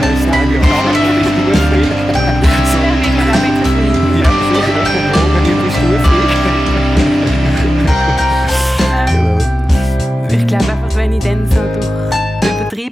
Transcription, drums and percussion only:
0.03 ride medium
0.33 ride medium
0.63 kick loud
0.63 crash medium
0.93 ride medium
1.23 ride medium
1.53 snare loud
1.53 ride medium
1.83 ride medium
2.14 ride medium
2.44 kick loud
2.44 ride medium
2.74 ride medium
3.04 ride medium
3.34 snare loud
3.34 ride loud
3.64 ride medium
3.94 ride medium
4.25 kick loud
4.25 ride loud
4.54 ride medium
4.85 ride medium
5.15 snare loud
5.15 ride loud
5.45 ride medium
5.75 ride medium
6.05 kick loud
6.05 ride loud
6.36 ride medium
6.66 ride medium
6.96 kick medium
6.96 snare loud
6.96 ride loud
7.27 ride medium
7.57 ride medium
7.87 kick loud
7.87 crash medium
8.18 closed hi-hat medium
8.49 closed hi-hat medium
8.79 snare loud
8.79 closed hi-hat medium
9.09 closed hi-hat medium
9.40 closed hi-hat medium
9.69 kick loud
9.69 closed hi-hat medium
10.00 closed hi-hat medium
10.29 closed hi-hat medium
10.60 snare loud
10.60 closed hi-hat medium
10.90 closed hi-hat medium
11.21 closed hi-hat medium
11.51 kick loud
11.51 closed hi-hat medium
11.82 closed hi-hat medium
12.12 closed hi-hat medium
12.42 snare loud
12.42 closed hi-hat medium

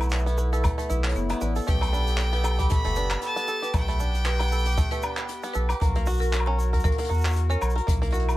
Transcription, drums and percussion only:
0.00 closed hi-hat soft
0.00 low woodblock medium
0.00 shaker soft
0.10 shaker soft
0.12 clap medium
0.12 closed hi-hat medium
0.12 shaker medium
0.18 shaker soft
0.27 closed hi-hat medium
0.27 shaker soft
0.38 shaker medium
0.53 closed hi-hat soft
0.53 shaker soft
0.64 kick loud
0.64 closed hi-hat medium
0.64 low woodblock medium
0.64 shaker medium
0.79 closed hi-hat medium
0.79 shaker medium
0.90 shaker medium
1.04 clap medium
1.04 shaker medium
1.09 closed hi-hat medium
1.15 shaker medium
1.29 closed hi-hat medium
1.29 low woodblock medium
1.29 shaker soft
1.41 shaker medium
1.56 closed hi-hat soft
1.56 shaker medium
1.59 shaker soft
1.62 shaker soft
1.64 shaker soft
1.67 kick loud
1.67 closed hi-hat medium
1.67 shaker medium
1.74 shaker soft
1.78 low woodblock medium
1.78 shaker soft
1.82 closed hi-hat medium
1.94 shaker medium
2.07 closed hi-hat soft
2.07 shaker medium
2.18 clap medium
2.18 closed hi-hat medium
2.18 shaker medium
2.33 closed hi-hat medium
2.44 low woodblock medium
2.44 shaker medium
2.59 kick medium
2.59 closed hi-hat medium
2.59 shaker medium
2.70 kick loud
2.70 closed hi-hat medium
2.70 shaker medium
2.84 closed hi-hat medium
2.96 shaker medium
3.11 clap medium
3.11 low woodblock medium
3.11 shaker medium
3.22 closed hi-hat medium
3.22 shaker medium
3.37 closed hi-hat medium
3.37 shaker soft
3.48 shaker medium
3.63 closed hi-hat soft
3.63 shaker medium
3.73 kick loud
3.73 closed hi-hat medium
3.73 low woodblock medium
3.73 shaker medium
3.89 closed hi-hat medium
3.89 shaker soft
4.00 shaker medium
4.14 closed hi-hat medium
4.14 shaker soft
4.25 clap medium
4.25 closed hi-hat medium
4.25 shaker medium
4.39 closed hi-hat medium
4.39 low woodblock medium
4.39 shaker soft
4.43 shaker soft
4.48 shaker soft
4.52 shaker medium
4.58 shaker medium
4.60 shaker soft
4.65 closed hi-hat medium
4.65 shaker medium
4.71 shaker soft
4.77 kick loud
4.77 closed hi-hat medium
4.77 shaker medium
4.91 closed hi-hat medium
4.91 shaker medium
5.03 low woodblock medium
5.03 shaker medium
5.17 clap medium
5.17 shaker soft
5.28 closed hi-hat medium
5.28 shaker medium
5.43 closed hi-hat medium
5.43 shaker soft
5.54 shaker medium
5.69 closed hi-hat medium
5.69 low woodblock medium
5.69 shaker soft
5.81 kick loud
5.81 closed hi-hat medium
5.81 shaker soft
5.95 closed hi-hat medium
6.06 shaker medium
6.10 shaker medium
6.14 shaker medium
6.17 shaker soft
6.21 closed hi-hat soft
6.21 shaker soft
6.21 shaker medium
6.24 shaker soft
6.27 shaker soft
6.33 clap medium
6.33 closed hi-hat medium
6.33 shaker medium
6.40 low woodblock medium
6.59 shaker medium
6.74 kick medium
6.74 closed hi-hat medium
6.80 shaker soft
6.84 kick loud
6.84 closed hi-hat soft
6.84 shaker medium
6.92 closed hi-hat soft
6.98 closed hi-hat medium
7.04 closed hi-hat medium
7.10 shaker soft
7.14 shaker soft
7.18 shaker soft
7.21 shaker soft
7.25 clap medium
7.25 shaker medium
7.27 shaker medium
7.30 shaker medium
7.33 shaker medium
7.36 closed hi-hat medium
7.36 shaker medium
7.51 shaker soft
7.62 low woodblock medium
7.62 shaker medium
7.70 shaker soft
7.77 closed hi-hat medium
7.88 kick loud
7.88 closed hi-hat medium
7.88 shaker medium
8.03 closed hi-hat medium
8.10 closed hi-hat soft
8.10 shaker medium
8.19 closed hi-hat soft
8.28 closed hi-hat soft
8.28 low woodblock medium
8.28 shaker soft

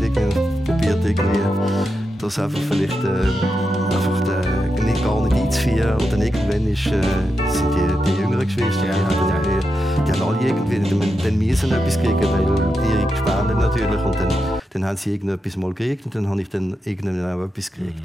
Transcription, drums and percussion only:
0.14 ride soft
0.31 ride medium
0.66 ride soft
0.82 hi-hat pedal medium
0.82 ride medium
1.16 ride soft
1.34 ride medium
1.68 ride soft
1.86 hi-hat pedal medium
1.86 ride medium
2.20 ride soft
2.54 snare medium
2.71 snare medium
2.88 snare medium
2.88 hi-hat pedal medium
3.23 kick medium
3.23 crash medium
3.74 ride soft
3.91 snare medium
3.91 hi-hat pedal medium
3.91 ride medium
4.26 ride soft
4.43 ride medium
4.77 ride soft
4.95 snare medium
4.95 hi-hat pedal medium
4.95 ride medium
5.30 kick medium
5.30 ride medium
5.83 ride soft
5.99 snare medium
5.99 hi-hat pedal medium
5.99 ride medium
6.34 snare soft
6.34 ride soft
6.51 ride medium
6.85 ride medium
7.02 snare medium
7.02 hi-hat pedal medium
7.02 ride medium
7.38 ride soft
7.55 ride medium
7.89 ride soft
8.06 snare medium
8.06 hi-hat pedal medium
8.06 ride medium
8.40 ride soft
8.58 ride medium
8.76 snare soft
8.92 snare soft
8.92 ride soft
9.10 snare medium
9.10 hi-hat pedal medium
9.10 ride medium
9.44 ride medium
9.61 ride medium
9.96 ride soft
10.14 snare medium
10.14 hi-hat pedal medium
10.14 ride medium
10.49 ride soft
10.83 snare medium
11.01 snare medium
11.18 snare medium
11.18 hi-hat pedal medium
11.53 kick medium
11.53 crash medium
12.05 ride soft
12.22 snare medium
12.22 hi-hat pedal medium
12.22 ride medium
12.57 ride soft
12.74 ride medium
13.09 ride soft
13.27 snare medium
13.27 hi-hat pedal medium
13.27 ride medium
13.61 kick medium
13.61 ride soft
13.78 ride medium
14.13 ride soft
14.30 snare medium
14.30 hi-hat pedal medium
14.30 ride medium

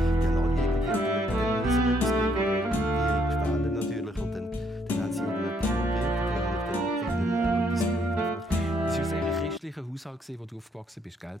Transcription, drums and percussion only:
0.22 riq soft
0.94 riq soft
1.30 riq soft
2.01 riq medium
2.73 riq medium
3.08 riq soft
3.44 riq soft
3.81 riq soft
4.17 riq soft
4.54 riq soft
4.90 riq medium
5.63 riq medium
6.01 riq soft
6.74 riq soft
7.10 riq soft
7.81 riq medium
8.52 riq medium
8.87 riq soft

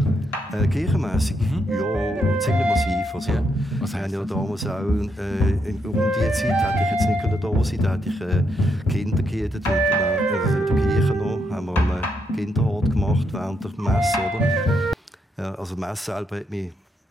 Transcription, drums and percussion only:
0.06 taiko low-mid medium
0.06 taiko mid medium
0.06 taiko high medium
0.33 taiko rim medium
0.49 taiko high medium
0.59 taiko medium
0.59 taiko low-mid loud
0.59 taiko mid medium
0.59 taiko high medium
0.87 taiko low-mid loud
0.87 taiko mid loud
1.03 taiko high soft
1.14 taiko medium
1.14 taiko low-mid medium
1.14 taiko high medium
1.31 taiko low-mid medium
1.41 taiko low-mid medium
1.41 taiko high soft
1.57 taiko low-mid medium
1.57 taiko high medium
1.69 taiko high medium
1.95 taiko medium
2.12 taiko high medium
2.22 taiko low-mid loud
2.22 taiko high medium
2.48 taiko low-mid loud
2.64 taiko high medium
2.75 taiko medium
2.75 taiko high medium
3.17 taiko high medium
3.28 taiko loud
3.28 taiko mid medium
3.28 taiko high medium
3.45 taiko mid medium
3.55 taiko mid medium
3.55 taiko high soft
3.71 taiko mid medium
3.71 taiko high medium
3.82 taiko high medium
4.25 taiko high medium
4.35 taiko mid medium
4.35 taiko high medium
4.62 taiko mid loud
4.79 taiko high medium
4.88 taiko medium
4.88 taiko high medium
5.31 taiko high medium
5.40 taiko loud
5.40 taiko low-mid loud
5.40 taiko high medium
5.68 taiko high soft
5.85 taiko high medium
5.93 taiko low-mid medium
5.93 taiko high medium
6.20 taiko medium
6.20 taiko low-mid medium
6.37 taiko high medium
6.48 taiko low-mid medium
6.48 taiko high medium
6.63 taiko low-mid medium
6.74 taiko low-mid medium
6.91 taiko high medium
7.00 taiko medium
7.00 taiko low-mid medium
7.00 taiko high medium
7.26 taiko low-mid medium
7.43 taiko high medium
7.53 taiko loud
7.53 taiko low-mid loud
7.53 taiko mid loud
7.53 taiko high medium
7.79 taiko low-mid loud
7.79 taiko mid medium
7.79 taiko high soft
7.96 taiko high medium
8.06 taiko high medium
8.32 taiko low-mid medium
8.32 taiko mid loud
8.49 taiko high medium
8.59 taiko low-mid medium
8.59 taiko mid medium
8.59 taiko high medium
8.86 taiko low-mid loud
8.86 taiko mid medium
9.02 taiko high medium
9.13 taiko medium
9.13 taiko low-mid medium
9.13 taiko mid loud
9.13 taiko high medium
9.40 taiko medium
9.55 taiko high medium
9.65 taiko rim medium
9.65 taiko medium
9.65 taiko high medium
9.83 taiko high soft
9.92 taiko rim medium
9.92 taiko high medium
10.10 taiko high soft
10.20 taiko high medium
10.35 taiko high soft
10.44 taiko low-mid loud
10.44 taiko mid medium
10.44 taiko high medium
10.62 taiko high soft
10.70 taiko loud
10.70 taiko low-mid medium
10.70 taiko mid medium
10.70 taiko high medium
10.86 taiko low-mid medium
10.86 taiko mid medium
10.86 taiko high soft
10.97 taiko low-mid medium
10.97 taiko mid loud
10.97 taiko high soft
11.15 taiko high soft
11.25 taiko high medium
11.40 taiko high soft
11.51 taiko high medium
11.66 taiko high soft
11.76 taiko rim medium
11.76 taiko loud
11.76 taiko high medium
11.93 taiko high soft
12.04 taiko rim medium
12.04 taiko high medium
12.19 taiko high soft
12.29 taiko high medium
12.46 taiko high soft
12.56 taiko low-mid loud
12.56 taiko mid loud
12.56 taiko high medium
12.73 taiko high soft
12.82 taiko medium
12.82 taiko low-mid medium
12.82 taiko mid medium
12.82 taiko high medium
12.98 taiko low-mid medium
12.98 taiko mid medium
12.98 taiko high soft
13.08 taiko low-mid loud
13.08 taiko mid medium
13.08 taiko high soft
13.34 taiko high medium
13.50 taiko high medium
13.61 taiko high medium
13.77 taiko high soft
13.88 taiko medium
13.88 taiko low-mid loud
13.88 taiko mid loud
13.88 taiko high medium
14.14 taiko rim medium
14.14 taiko high medium
14.30 taiko high soft
14.39 taiko low-mid loud
14.39 taiko mid loud
14.39 taiko high medium
14.57 taiko high soft
14.66 taiko low-mid loud
14.66 taiko mid medium
14.66 taiko high medium
14.82 taiko high soft

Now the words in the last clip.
Äh, kirchenmässig? Mhm. Ja, ziemlich massiv. Also, ja. Was heißt ja damals auch, äh, in, um diese Zeit hätte ich jetzt nicht können da sein da hätte ich äh, Kinder gehört, also in der Kirche noch, haben wir einen Kinderhort gemacht während der Messe, oder? Ja, also die Messe selber hat mich